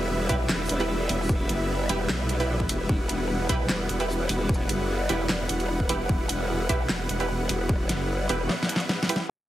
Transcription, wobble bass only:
0.00 0.28 E1 loud
0.29 0.48 B1 loud
0.49 0.68 E1 medium
0.69 1.08 E1 loud
1.09 1.48 E1 loud
1.49 1.88 F#1 loud
1.89 2.08 E1 loud
2.09 2.50 B1 loud
2.50 2.68 A#1 loud
2.69 2.88 E1 loud
2.89 3.48 E1 loud
3.49 3.68 B1 loud
3.69 3.88 E1 loud
3.89 4.28 E1 loud
4.29 4.68 E1 loud
4.69 5.08 F#1 loud
5.09 5.28 E1 loud
5.29 5.48 E1 loud
5.49 5.88 E1 loud
5.89 6.08 E1 loud
6.09 6.68 E1 loud
6.69 6.88 B1 loud
6.89 7.08 E1 loud
7.09 7.48 E1 loud
7.49 7.88 E1 loud
7.89 8.28 F#1 loud
8.29 8.48 E1 loud

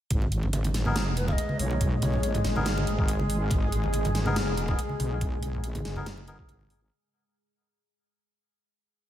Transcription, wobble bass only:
0.11 1.37 G#1 loud
1.59 2.18 B1 loud
2.18 2.43 A#1 loud
2.45 2.86 G#1 loud
2.87 3.49 G#1 medium
3.51 4.77 G#1 loud
5.00 5.59 B1 loud
5.59 5.83 A#1 loud
5.85 6.47 F#1 loud
6.49 6.90 G#1 loud

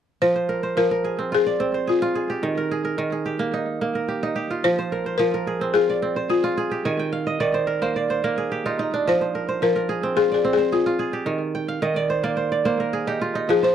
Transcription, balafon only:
0.22 0.78 C5 medium
0.78 1.34 A#4 medium
1.35 1.90 G#4 medium
1.89 2.27 F4 medium
4.64 5.21 C5 medium
5.18 5.75 A#4 medium
5.74 6.31 G#4 medium
6.30 6.69 F4 medium
9.09 9.65 C5 medium
9.63 10.19 A#4 medium
10.17 10.33 G#4 medium
10.34 10.52 G#4 medium
10.53 10.73 G#4 medium
10.73 11.11 F4 medium
13.50 13.63 G#4 medium
13.64 13.74 C5 medium

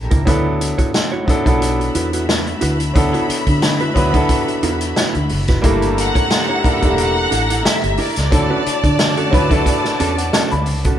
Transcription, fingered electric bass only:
0.12 0.25 C#2 medium
0.27 0.72 D2 medium
1.28 muted fingered electric bass stroke soft
1.46 1.88 B1 medium
1.95 2.53 E2 medium
2.62 2.91 D2 medium
2.96 3.11 D2 medium
3.29 muted fingered electric bass stroke soft
3.47 3.90 D3 medium
3.96 4.25 D2 medium
4.63 4.92 E2 medium
5.15 5.28 D2 medium
5.31 5.60 F#1 medium
5.64 6.09 G1 medium
6.64 muted fingered electric bass stroke soft
6.82 7.25 E1 medium
7.32 7.61 A1 medium
7.84 7.97 G1 medium
8.17 8.31 C#2 medium
8.32 8.48 D2 loud
8.67 muted fingered electric bass stroke soft
8.84 9.34 D3 medium
9.33 9.62 D2 medium
10.00 10.29 E2 medium
10.52 10.67 D2 medium
10.67 10.96 C#2 medium

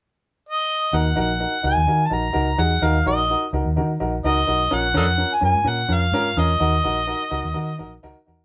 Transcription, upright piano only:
0.93 1.06 D#4 medium
0.93 1.06 F#4 medium
0.93 1.07 A#4 medium
1.16 1.29 D#4 medium
1.16 1.30 F#4 medium
1.16 1.30 A#4 medium
1.40 1.53 D#4 medium
1.40 1.54 F#4 medium
1.40 1.54 A#4 medium
1.63 1.77 D#4 medium
1.63 1.77 F#4 medium
1.63 1.77 A#4 medium
1.87 2.01 D#4 medium
1.87 2.01 F#4 medium
1.87 2.01 A#4 medium
2.10 2.24 D#4 medium
2.10 2.24 F#4 medium
2.10 2.24 A#4 medium
2.33 2.47 D#4 medium
2.33 2.47 F#4 medium
2.33 2.48 A#4 loud
2.57 2.71 D#4 medium
2.57 2.72 F#4 medium
2.57 2.72 G#4 medium
2.82 2.95 D#4 medium
2.82 2.96 F#4 medium
2.82 2.96 A#4 loud
3.06 3.19 D#4 medium
3.06 3.19 F#4 medium
3.06 3.19 A#4 medium
3.30 3.43 D#4 medium
3.30 3.43 F#4 medium
3.30 3.43 A#4 medium
3.53 3.66 D#4 medium
3.53 3.66 F#4 medium
3.53 3.67 A#4 medium
3.76 3.90 D#4 medium
3.76 3.90 F#4 medium
3.76 3.90 A#4 medium
4.00 4.13 D#4 medium
4.00 4.13 F#4 medium
4.00 4.14 A#4 medium
4.24 4.37 D#4 medium
4.24 4.38 F#4 medium
4.24 4.38 A#4 loud
4.47 4.61 D#4 medium
4.47 4.61 F#4 medium
4.47 4.61 A#4 medium
4.71 4.84 C#4 medium
4.71 4.84 F4 medium
4.71 4.84 A#4 medium
4.94 5.08 C#4 medium
4.94 5.08 F4 medium
4.94 5.08 A#4 medium
5.18 5.31 C#4 medium
5.18 5.32 F4 medium
5.18 5.32 A#4 medium
5.41 5.55 C#4 medium
5.41 5.55 F4 medium
5.41 5.56 A#4 medium
5.64 5.78 C#4 medium
5.64 5.79 F4 medium
5.64 5.79 A#4 medium
5.88 6.02 C#4 medium
5.88 6.02 F4 medium
5.88 6.03 A#4 medium
6.13 6.26 C#4 medium
6.13 6.27 F4 medium
6.13 6.27 A#4 loud
6.37 6.50 C#4 medium
6.37 6.50 F4 medium
6.37 6.51 A#4 medium
6.60 6.73 D#4 medium
6.60 6.73 F#4 medium
6.60 6.74 A#4 loud
6.84 6.97 D#4 medium
6.84 6.97 F#4 medium
6.84 6.98 A#4 medium
7.07 7.21 D#4 medium
7.07 7.21 F#4 medium
7.07 7.21 A#4 medium
7.30 7.44 D#4 medium
7.30 7.44 F#4 medium
7.30 7.44 A#4 medium
7.54 7.68 D#4 medium
7.54 7.68 F#4 medium
7.54 7.68 A#4 medium
7.78 7.92 D#4 medium
7.78 7.92 F#4 medium
7.78 7.92 A#4 medium
8.03 8.16 D#4 loud
8.03 8.16 F#4 loud
8.03 8.16 A#4 loud
8.26 8.39 D#4 medium
8.26 8.40 F#4 medium
8.26 8.40 A#4 medium

